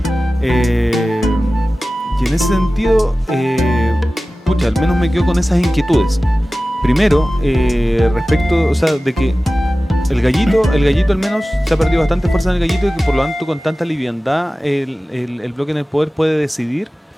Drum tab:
HH |x---x---x---x---|x---x---x---x---|x---x---x---x---|x---x---x---x---|
SD |------o-----o--o|-----------ro--o|------o-----o--o|------------o---|
BD |----------------|----------------|o--o--o-o-o-----|o--o--o-o-------|

HH |x---x---x---x---|x---x-----------|
SD |------o-----o--o|------o-o-------|
BD |o--o--o-o-o-----|o--o--o-o-------|